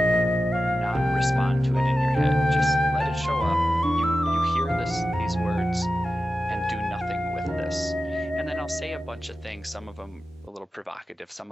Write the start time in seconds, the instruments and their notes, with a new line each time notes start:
Already playing: harp A#1, flute D#5
0.13 harp A#3
0.52 harp C#5 F5, flute F5
0.93 harp C2, flute G5
1.35 harp A#3
1.75 harp C5 D#5, flute A#5
1.97 flute A5
2.15 harp D2, flute G5
2.59 harp A3
3.01 harp C5 F5, flute A5
3.23 flute C6
3.41 harp E2, flute B5
3.83 harp D4, flute C#6
4.03 flute E6
4.23 harp B4 E5, flute D6
4.67 harp A#1, flute F5
4.91 flute F#5
5.13 harp F2, flute A#5
5.35 flute G#5
5.57 harp F4, flute F#5
5.82 flute A#5
6.04 harp F5, flute G#5
6.52 harp A#4
7.01 harp F4, flute F5
7.44 harp D#2 C#4 F#4 A#4
7.49 flute D#5, harp F5